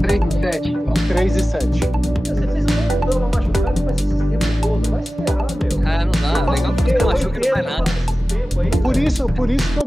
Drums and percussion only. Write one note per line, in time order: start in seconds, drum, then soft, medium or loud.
0.00 muted conga soft
0.00 high conga medium
0.09 kick loud
0.09 closed hi-hat medium
0.22 muted conga soft
0.22 low woodblock medium
0.30 closed hi-hat soft
0.30 high conga medium
0.43 muted conga medium
0.53 closed hi-hat medium
0.65 high conga medium
0.65 low conga medium
0.95 snare loud
0.95 closed hi-hat medium
0.95 muted conga soft
0.95 high conga medium
1.17 closed hi-hat soft
1.17 low woodblock soft
1.29 high conga medium
1.39 closed hi-hat medium
1.60 closed hi-hat soft
1.72 high conga medium
1.82 kick loud
1.82 closed hi-hat medium
1.94 muted conga medium
1.94 low woodblock soft
2.03 closed hi-hat soft
2.03 high conga medium
2.16 kick medium
2.16 muted conga medium
2.25 closed hi-hat medium
2.37 high conga medium
2.37 low conga medium
2.68 snare loud
2.68 closed hi-hat medium
2.68 high conga medium
2.90 closed hi-hat soft
3.02 high conga medium
3.02 low woodblock medium
3.12 closed hi-hat medium
3.33 kick loud
3.33 closed hi-hat soft
3.45 muted conga soft
3.45 high conga medium
3.55 kick loud
3.55 closed hi-hat medium
3.67 muted conga soft
3.67 low woodblock soft
3.76 closed hi-hat medium
3.76 high conga medium
3.89 muted conga medium
3.98 closed hi-hat medium
4.10 high conga medium
4.10 low conga medium
4.41 snare loud
4.41 closed hi-hat medium
4.41 muted conga soft
4.41 high conga medium
4.63 closed hi-hat medium
4.63 low woodblock soft
4.75 high conga medium
4.84 closed hi-hat medium
5.06 closed hi-hat soft
5.18 high conga medium
5.27 kick loud
5.27 closed hi-hat medium
5.40 muted conga soft
5.40 low woodblock soft
5.49 closed hi-hat medium
5.49 high conga medium
5.61 kick medium
5.61 muted conga medium
5.71 closed hi-hat medium
5.83 high conga medium
5.83 low conga medium
6.14 snare loud
6.14 closed hi-hat medium
6.14 high conga medium
6.35 closed hi-hat medium
6.47 high conga medium
6.47 low woodblock medium
6.57 closed hi-hat medium
6.78 kick loud
6.78 closed hi-hat medium
6.90 muted conga medium
6.90 high conga medium
7.00 kick loud
7.00 closed hi-hat medium
7.12 muted conga medium
7.12 low woodblock soft
7.21 closed hi-hat medium
7.21 high conga medium
7.35 muted conga medium
7.43 closed hi-hat medium
7.55 high conga medium
7.55 low conga medium
7.86 snare loud
7.86 closed hi-hat medium
7.86 muted conga soft
7.86 high conga medium
8.08 closed hi-hat medium
8.08 low woodblock soft
8.20 high conga medium
8.29 closed hi-hat medium
8.51 closed hi-hat medium
8.64 high conga medium
8.73 kick loud
8.73 closed hi-hat medium
8.85 muted conga medium
8.85 low woodblock soft
8.94 closed hi-hat soft
8.94 high conga medium
9.06 kick medium
9.06 muted conga medium
9.16 closed hi-hat medium
9.28 high conga medium
9.28 low conga medium
9.58 snare loud
9.58 closed hi-hat medium
9.58 high conga medium